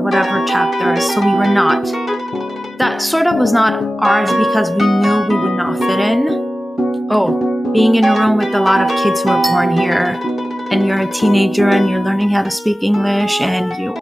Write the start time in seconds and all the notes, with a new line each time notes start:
0.11 G4 C#5
0.23 A#4 C#5
0.35 B3 E4 G4
0.48 G4 B4
0.72 G4 B4
0.84 B3 E4 G4
0.96 A#4 C#5
1.09 G4 A#4
1.22 G4 B4
1.33 B3 E4 G4
1.44 B3 E4 G4 B4
1.69 B3 E4 F#4 G4
1.83 B3 E4 F#4
1.93 F#4 A#4
2.07 G#4 B4
2.14 B4
2.20 B4
2.28 B4
2.33 G#3 C#4 F#4 B4
2.41 B4
2.49 B4
2.56 B4
2.64 B4
2.82 G#3 C#4 F#4
3.31 G#3 C#4 D#4
3.44 G#3 C#4 G#4
3.68 G#3 C#4 G#4
3.81 G#3 C#4 G#4
4.05 F#4 C#5
4.28 B3 C#4 F#4 A#4 C#5
4.80 B3 C#4 D#4 D#5 F#5
5.03 C#5 F#5
5.29 B3 C#4 E4 B4 D#5
5.41 B3 C#4 F#4
5.66 B3 C#4 F#4
5.79 B3 C#4 F#4 A#4 C#5
6.29 B3 C#4 F#4
6.78 B3 C#4 F#4
7.27 B3 C#4 F#4
7.41 B3 C#4 F#4
7.65 B3 C#4 G#4
7.77 B3 C#4 F#4
8.02 G4 C#5
8.15 A#4 C#5
8.27 B3 E4 G4
8.40 G4 B4
8.66 G4 B4
8.76 B3 E4 G4
8.88 A#4 C#5
9.25 B3 E4 G4 B4
9.37 B3 E4 G4
9.63 B3 E4 G4
9.76 B3 E4 G4 B4
9.84 B4
9.91 B4
10.00 B4
10.05 B4
10.14 B4
10.21 B3 D#4 F#4 B4
10.29 B4
10.38 B4
10.45 B4
10.51 B4
10.59 B4
10.66 B4
10.72 B3 D#4 F#4 B4
10.80 B4
10.89 B4
10.97 B4
11.02 B4
11.11 B4
11.19 B3 D#4 F#4 B4
11.25 B4
11.35 B3 D#4 F#4
11.59 B3 D#4 F#4
11.71 B3 D#4 F#4 B4
11.95 B3 D#4 F#4
12.21 B4
12.45 A#4
12.94 B3 D#4 F#4 A4
13.20 G#4
13.45 A4
13.70 F#4
13.95 B3 E4 G#4